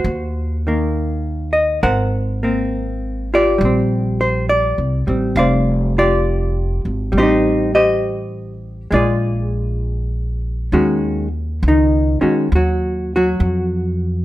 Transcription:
Already playing: hollow-body jazz guitar F#4 C5
0.04 upright bass D#2
0.67 hollow-body jazz guitar D#3 A#3
1.53 hollow-body jazz guitar D#5
1.83 upright bass G#1, hollow-body jazz guitar A#4 C5 F#5
2.43 hollow-body jazz guitar A#3 C4
3.34 hollow-body jazz guitar F4 G4 D5
3.58 upright bass A#1, hollow-body jazz guitar G3
3.65 hollow-body jazz guitar C4
4.21 hollow-body jazz guitar C5
4.49 hollow-body jazz guitar D5
4.78 upright bass C2
5.07 upright bass A1, hollow-body jazz guitar G3 C4
5.36 upright bass F1, hollow-body jazz guitar C5 D5 F5
5.98 hollow-body jazz guitar F4 G4 D5
6.85 upright bass G#1
7.12 upright bass A1, hollow-body jazz guitar G3
7.18 hollow-body jazz guitar C4 D#4 G4 C5
7.22 hollow-body jazz guitar D#4
7.75 hollow-body jazz guitar G4 C5 D#5
8.91 upright bass A#1, hollow-body jazz guitar G#3 D5
8.95 hollow-body jazz guitar F4 G#4
10.72 upright bass D#2, hollow-body jazz guitar D#3 G#3 C#4 F#4
11.63 upright bass C#2
11.68 hollow-body jazz guitar D#3 D#4
12.21 hollow-body jazz guitar D#3 G#3 C#4 F#4, muted upright bass stroke
12.52 upright bass D#2, hollow-body jazz guitar F#4
12.56 hollow-body jazz guitar F#3
13.16 hollow-body jazz guitar F#3 F#4
13.40 upright bass F2

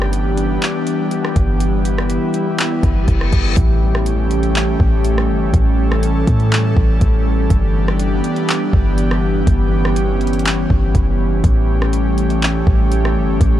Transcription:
Already playing: 808-style bass G1, analog synth pad E3 G3 B3 D4 G4
0.02 cross-stick
0.13 closed hi-hat
0.37 closed hi-hat
0.62 clap, closed hi-hat
0.87 closed hi-hat
1.11 closed hi-hat
1.25 cross-stick
1.36 808-style bass G1, kick, closed hi-hat
1.60 analog synth pad E4, closed hi-hat
1.85 closed hi-hat
1.98 cross-stick
2.10 closed hi-hat
2.34 closed hi-hat
2.58 clap, closed hi-hat, reverse cymbal
2.83 808-style bass G1, kick, closed hi-hat
3.08 808-style bass F#1, kick, closed hi-hat
3.21 cross-stick
3.33 808-style bass G1, kick, closed hi-hat
3.57 808-style bass A1, analog synth pad E3 G3 A3 C#4 G4, kick, closed hi-hat, impact
3.95 cross-stick
4.06 closed hi-hat
4.31 closed hi-hat
4.43 closed hi-hat
4.55 clap, closed hi-hat
4.80 808-style bass A1, kick
5.04 closed hi-hat
5.18 cross-stick
5.29 808-style bass G1
5.54 808-style bass A1, analog synth pad A4, kick, closed hi-hat
5.92 cross-stick
6.03 closed hi-hat
6.27 808-style bass A2, kick, closed hi-hat
6.40 closed hi-hat
6.52 clap, closed hi-hat
6.77 808-style bass A1, kick
7.01 808-style bass A1, kick, closed hi-hat
7.50 808-style bass G1, analog synth pad B3 D4 G4, kick, closed hi-hat
7.88 cross-stick
7.99 closed hi-hat
8.24 closed hi-hat
8.36 closed hi-hat
8.49 clap, closed hi-hat
8.73 808-style bass G1, kick
8.98 closed hi-hat
9.11 cross-stick
9.47 808-style bass G1, analog synth pad C#4, kick, closed hi-hat
9.85 cross-stick
9.96 closed hi-hat
10.21 closed hi-hat
10.27 closed hi-hat
10.33 closed hi-hat
10.39 closed hi-hat
10.45 clap, closed hi-hat
10.70 808-style bass G1, kick
10.95 808-style bass F#1, kick, closed hi-hat
11.44 808-style bass A1, analog synth pad G3 A3 G4, kick, closed hi-hat
11.82 cross-stick
11.93 closed hi-hat
12.18 closed hi-hat
12.30 closed hi-hat
12.42 clap, closed hi-hat
12.67 808-style bass A1, kick
12.92 closed hi-hat
13.05 cross-stick
13.16 808-style bass G1
13.41 808-style bass A1, kick, closed hi-hat

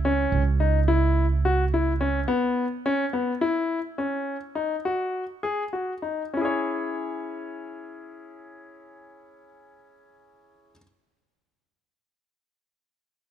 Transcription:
Already playing: upright bass C#2
0.05 grand piano C#4
0.32 upright bass C#2
0.60 grand piano D#4
0.88 grand piano E4
1.45 grand piano F#4
1.74 grand piano E4
2.01 grand piano C#4
2.28 grand piano B3
2.86 grand piano C#4
3.13 grand piano B3
3.41 grand piano E4
3.98 grand piano C#4
4.55 grand piano D#4
4.85 grand piano F#4
5.43 grand piano G#4
5.73 grand piano F#4
6.02 grand piano D#4
6.34 grand piano C#4 E4
6.41 grand piano G#4 C#5

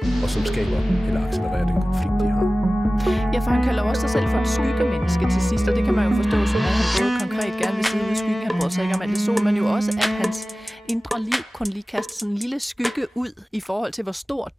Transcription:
0.02 808-style bass F#1, synth pluck F#3, cello B3, ambient pad F#5 G#5 C#6, downlifter
0.35 cello A3
0.46 synth pluck G#4
0.67 808-style bass F#1, synth pluck F#4
0.78 808-style bass F#1
0.89 synth pluck F#3
1.11 synth pluck A3
1.33 808-style bass A2, synth pluck F#4
1.44 808-style bass F#1
1.54 808-style bass F#1, cello F3
1.76 808-style bass F#1, cello F#3, synth pluck F#3
1.98 808-style bass F#2
2.09 808-style bass F#1, cello G#3
2.20 synth pluck G#4
2.42 synth pluck F#4
2.63 synth pluck F#3
2.85 808-style bass F#1, synth pluck A3
3.07 808-style bass C#2, cello A3, synth pluck F#4
3.18 808-style bass F#1
3.50 808-style bass B1, cello B3, synth pluck B3, ambient pad B4 D6
3.83 cello A3
3.94 synth pluck B4
4.15 808-style bass F#2, synth pluck A4
4.26 808-style bass B1
4.37 synth pluck B3
4.59 synth pluck D4
4.80 808-style bass D2, synth pluck B4
4.91 808-style bass B1
5.02 808-style bass D2, cello F3
5.24 808-style bass B1, cello F#3, synth pluck B3
5.46 808-style bass C#2
5.56 808-style bass B1, cello G#3
5.67 synth pluck B4
5.89 synth pluck F#4
6.11 synth pluck B3, reverse cymbal
6.33 808-style bass B1, synth pluck D4
6.54 808-style bass D3, cello A3, synth pluck A4
6.65 808-style bass B1
6.87 808-style bass A1
6.98 cello B3, closed hi-hat
7.20 closed hi-hat
7.31 cello A3
7.41 closed hi-hat
7.63 cross-stick, closed hi-hat
7.85 clap
8.18 closed hi-hat
8.50 cello F3, cross-stick
8.61 closed hi-hat
8.72 cello F#3, closed hi-hat
8.94 closed hi-hat
9.04 cello G#3
9.15 closed hi-hat
9.37 cross-stick, closed hi-hat
9.91 closed hi-hat
10.02 cello A3, clap
10.24 cross-stick, closed hi-hat
10.35 closed hi-hat
10.42 closed hi-hat
10.49 closed hi-hat
10.68 closed hi-hat
10.89 closed hi-hat
11.11 cross-stick, closed hi-hat
11.33 clap
11.65 closed hi-hat
11.98 cross-stick
12.09 closed hi-hat
12.20 closed hi-hat
12.41 closed hi-hat
12.63 closed hi-hat
12.85 cross-stick, clap, closed hi-hat

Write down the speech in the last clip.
og som skaber eller accelererer den konflikt, de har. Ja, for han kalder også sig selv for et skyggemenneske til sidst, og det kan man jo forstå sådan, at han både konkret gerne vil sidde ude i skyggen, han bryder sig ikke om alt det sol, men jo også, at hans indre liv kun lige kaster sådan en lille skygge ud i forhold til, hvor stort